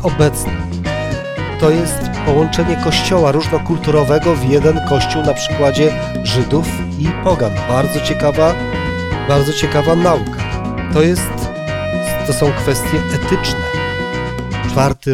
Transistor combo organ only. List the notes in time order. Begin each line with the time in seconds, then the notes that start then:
0.20 B3 D#4 F#4 A#4
0.85 B3 D#4 F#4 A#4
1.62 B3 D#4 F#4 A#4
2.26 B3 D#4 F#4 B4
2.91 B3 D#4 F#4 A#4
3.69 B3 D#4 F#4 A#4
4.34 B3 D#4 F#4 A#4
4.99 B3 D#4 F#4 G#4
5.76 B3 D#4 F#4 B4
6.41 B3 D#4 F#4 A#4
7.06 B3 D#4 F#4 A#4
7.83 B3 D#4 F#4 C#5
8.47 B3 D#4 F#4 A#4
9.11 B3 D#4 F#4 A#4
9.87 B3 D#4 F#4 A#4
10.52 B3 D#4 F#4 C#5
11.16 B3 D#4 F#4 A#4
11.93 B3 D#4 F#4 B4
12.57 B3 D#4 F#4 A#4
13.22 B3 D#4 F#4 G#4
13.99 B3 D#4 F#4 B4
14.63 B3 D#4 F#4 B4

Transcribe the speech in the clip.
obecne. To jest połączenie kościoła różnokulturowego w jeden kościół na przykładzie Żydów i Pogan. Bardzo ciekawa, bardzo ciekawa nauka. To, jest, to są kwestie etyczne. Czwarty